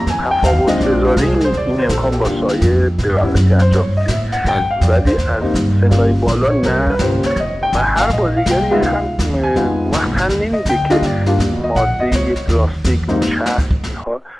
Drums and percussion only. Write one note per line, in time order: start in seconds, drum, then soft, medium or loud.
0.07 brush sweep soft
0.07 kick soft
0.07 snare soft
0.43 kick soft
0.43 snare medium
0.43 hi-hat pedal medium
0.67 snare soft
0.80 brush sweep medium
0.80 kick soft
0.80 snare soft
1.16 kick soft
1.16 snare medium
1.16 hi-hat pedal soft
1.41 snare soft
1.53 brush sweep soft
1.53 kick soft
1.53 snare soft
1.89 kick soft
1.89 snare soft
1.89 hi-hat pedal soft
2.12 snare soft
2.25 brush sweep soft
2.25 kick soft
2.25 snare soft
2.49 snare soft
2.62 kick soft
2.62 snare medium
2.62 hi-hat pedal medium
2.98 brush sweep soft
2.98 kick soft
2.98 snare soft
3.35 kick soft
3.35 snare medium
3.35 hi-hat pedal medium
3.59 snare soft
3.72 brush sweep soft
3.72 kick soft
3.72 snare soft
4.08 kick soft
4.08 snare medium
4.08 hi-hat pedal medium
4.32 snare soft
4.45 brush sweep soft
4.45 kick soft
4.45 snare soft
4.81 kick soft
4.81 snare soft
4.81 hi-hat pedal soft
5.05 kick medium
5.05 snare soft
5.18 brush sweep soft
5.18 kick soft
5.18 snare soft
5.54 kick soft
5.54 snare medium
5.54 hi-hat pedal soft
5.91 brush sweep soft
5.91 kick soft
5.91 snare soft
6.27 kick soft
6.27 snare soft
6.27 hi-hat pedal soft
6.63 brush sweep soft
6.63 kick soft
6.63 snare soft
6.87 kick soft
6.99 kick soft
6.99 snare medium
6.99 hi-hat pedal medium
7.23 snare soft
7.36 brush sweep soft
7.36 kick soft
7.36 snare soft
7.73 kick soft
7.73 snare soft
7.73 hi-hat pedal medium
7.97 snare soft
8.10 brush sweep medium
8.10 kick soft
8.10 snare soft
8.46 kick soft
8.46 snare soft
8.46 hi-hat pedal medium
8.82 brush sweep soft
8.82 kick soft
8.82 snare soft
9.19 kick soft
9.19 snare soft
9.19 hi-hat pedal medium
9.56 brush sweep soft
9.56 kick soft
9.56 snare soft
9.92 kick soft
9.92 snare medium
9.92 hi-hat pedal soft
10.17 snare soft
10.29 brush sweep soft
10.29 kick soft
10.29 snare soft
10.66 kick soft
10.66 snare medium
10.66 hi-hat pedal medium
10.90 snare soft
11.02 brush sweep soft
11.02 kick soft
11.02 snare soft
11.26 snare soft
11.39 kick soft
11.39 snare medium
11.39 hi-hat pedal medium
11.75 brush sweep soft
11.75 kick soft
11.75 snare soft
12.12 kick soft
12.12 snare medium
12.12 hi-hat pedal soft
12.36 snare soft
12.48 brush sweep soft
12.48 kick soft
12.48 snare soft
12.84 kick soft
12.84 snare medium
12.84 hi-hat pedal medium
13.09 snare soft
13.22 snare medium
13.46 snare medium
13.58 kick medium
13.58 hi-hat pedal soft
13.71 kick medium
13.84 snare soft